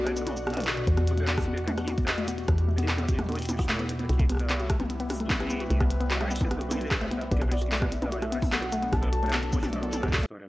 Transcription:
Already playing: B1 B2 D4 F#4 A4 D5 F#5
0.07 B3, cross-stick, closed hi-hat
0.17 B3, closed hi-hat, shaker
0.27 F#4, closed hi-hat, high tom
0.37 B3, shaker
0.47 B3, cross-stick, closed hi-hat
0.50 closed hi-hat
0.54 B4, closed hi-hat
0.57 closed hi-hat, high tom
0.60 closed hi-hat
0.62 closed hi-hat
0.64 F#4, clap, closed hi-hat
0.77 B2, closed hi-hat
0.87 E2 B3, kick, closed hi-hat
0.97 B3, cross-stick, closed hi-hat
1.07 E4 F#4, closed hi-hat
1.17 A3, closed hi-hat
1.27 B3, clap, closed hi-hat
1.37 B3, kick, cross-stick, closed hi-hat
1.47 B3
1.58 F#4, closed hi-hat
1.68 A3, closed hi-hat, high tom
1.78 B3 G4, cross-stick, closed hi-hat
1.88 B3, closed hi-hat, high tom
1.98 B3, kick, closed hi-hat
2.08 F#4, cross-stick, clap, closed hi-hat
2.18 A3, closed hi-hat
2.28 B3, closed hi-hat, shaker
2.38 B3, closed hi-hat
2.48 E2 B3, kick, cross-stick, closed hi-hat
2.58 F#4, closed hi-hat
2.68 A3
2.78 B3, closed hi-hat
2.88 B3, cross-stick, clap, closed hi-hat
2.98 B3, closed hi-hat
3.09 F#4, kick, closed hi-hat, shaker
3.19 A3, cross-stick, closed hi-hat, high tom
3.29 B3, closed hi-hat
3.32 closed hi-hat
3.36 B3, closed hi-hat
3.39 closed hi-hat
3.42 closed hi-hat
3.46 B3, closed hi-hat
3.49 closed hi-hat, high tom, shaker
3.59 F#4, kick, cross-stick, closed hi-hat
3.69 A3, clap, closed hi-hat
3.79 B3, closed hi-hat
3.89 B3, closed hi-hat
3.99 B3, closed hi-hat
4.09 C2 G3 F#4, closed hi-hat
4.19 A3, kick, closed hi-hat
4.30 B3, cross-stick, closed hi-hat
4.32 cross-stick
4.35 cross-stick
4.37 B3, cross-stick, closed hi-hat
4.44 C4
4.50 B3, clap, closed hi-hat
4.54 B4
4.60 F#4, closed hi-hat
4.70 A3, kick, cross-stick, closed hi-hat
4.80 B3, closed hi-hat, high tom
4.90 B3, closed hi-hat
5.00 B3, closed hi-hat
5.10 F#4, cross-stick, closed hi-hat, high tom
5.20 A3, closed hi-hat
5.30 B3, kick, clap, closed hi-hat
5.40 B3, cross-stick, closed hi-hat
5.50 B3, shaker
5.60 F#4, closed hi-hat
5.70 C2 A3, closed hi-hat
5.80 B3, kick, cross-stick, closed hi-hat
5.90 B3, closed hi-hat
6.00 B3, closed hi-hat
6.11 F#4, clap, closed hi-hat
6.21 A3, cross-stick, closed hi-hat
6.31 B3, shaker
6.36 closed hi-hat
6.41 B3, kick, closed hi-hat, high tom
6.51 B3, cross-stick, closed hi-hat
6.61 F#4, closed hi-hat
6.71 B3, closed hi-hat, high tom, shaker
6.81 F#4, closed hi-hat
6.91 kick, cross-stick, clap, closed hi-hat
7.01 A3, closed hi-hat
7.11 B3, closed hi-hat
7.21 B3, closed hi-hat
7.31 B1 F#3 B3 D5, kick, closed hi-hat
7.41 B3, cross-stick, closed hi-hat
7.51 B3 D5, closed hi-hat
7.61 F#4, closed hi-hat
7.72 A3 D4, clap, closed hi-hat
7.76 B2
7.82 B3, kick, cross-stick, closed hi-hat
7.92 B3 E5, closed hi-hat
8.02 B3, closed hi-hat, high tom
8.12 F#4 A4, closed hi-hat
8.22 A3, cross-stick, closed hi-hat
8.32 B3, closed hi-hat
8.42 B3, kick, closed hi-hat, high tom
8.52 B3 F#5, cross-stick, clap, closed hi-hat
8.62 F#4, closed hi-hat
8.72 A3, closed hi-hat, shaker
8.82 B3, closed hi-hat
8.87 D5
8.92 B1 B3 A5, kick, cross-stick, closed hi-hat
9.02 B3, closed hi-hat
9.12 F#4, closed hi-hat
9.23 A3, closed hi-hat
9.26 closed hi-hat
9.29 B3, cross-stick, clap, closed hi-hat
9.33 closed hi-hat
9.43 B3, closed hi-hat
9.53 B3, kick, shaker
9.63 F#4, cross-stick, closed hi-hat, high tom
9.73 A3, closed hi-hat
9.83 B3, closed hi-hat
9.93 B3, closed hi-hat, high tom, shaker
10.03 B3, kick, cross-stick, closed hi-hat
10.08 kick
10.13 F#4, kick, clap, closed hi-hat
10.18 kick
10.23 A3

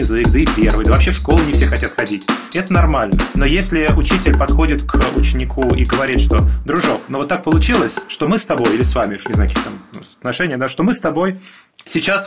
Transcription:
Already playing: F#1
0.02 tambourine
0.17 tambourine
0.24 F#1, kick, cross-stick, closed hi-hat, tambourine
0.39 closed hi-hat, tambourine
0.47 snare, tambourine
0.62 E1, closed hi-hat, tambourine
0.70 cross-stick, closed hi-hat, tambourine
0.85 C#2, closed hi-hat, tambourine
0.93 kick, tambourine
1.08 tambourine
1.15 closed hi-hat, tambourine
1.30 C#2, kick, cross-stick, closed hi-hat, tambourine
1.38 snare, tambourine
1.53 C#2, closed hi-hat, tambourine
1.61 closed hi-hat, tambourine
1.76 cross-stick, closed hi-hat, tambourine
1.84 tambourine
1.98 cross-stick, tambourine
2.06 closed hi-hat, tambourine
2.21 closed hi-hat, tambourine
2.29 snare, tambourine
2.44 closed hi-hat, tambourine
2.52 closed hi-hat, tambourine
2.67 closed hi-hat, tambourine
2.74 kick
3.12 D#1, closed hi-hat
3.20 snare
3.35 D#1, closed hi-hat
3.58 closed hi-hat
3.88 D#1, kick, cross-stick, closed hi-hat
4.03 closed hi-hat
4.11 snare
4.26 C#2, closed hi-hat
4.34 cross-stick
4.49 A#1, closed hi-hat
4.94 A#1, cross-stick, closed hi-hat
5.02 snare
5.17 A#1, closed hi-hat
5.40 closed hi-hat
5.62 cross-stick
5.70 D#2, kick, closed hi-hat
5.85 closed hi-hat
5.93 snare
6.08 closed hi-hat
6.16 A#1
6.31 C#2, closed hi-hat
6.38 kick
6.76 closed hi-hat
6.84 snare
6.99 closed hi-hat
7.21 closed hi-hat
7.52 kick, cross-stick, closed hi-hat
7.67 closed hi-hat
7.75 snare
7.89 closed hi-hat
7.97 cross-stick
8.12 closed hi-hat
8.58 cross-stick, closed hi-hat
8.65 snare
8.80 kick, closed hi-hat
9.03 closed hi-hat
9.26 cross-stick
9.34 kick, closed hi-hat
9.48 closed hi-hat
9.56 snare
9.71 closed hi-hat
9.94 closed hi-hat

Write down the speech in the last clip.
язык, да и первый, да вообще в школу не все хотят ходить. Это нормально. Но если учитель подходит к ученику и говорит, что, дружок, ну вот так получилось, что мы с тобой, или с вами, уж не знаю, каких там отношения, да, что мы с тобой сейчас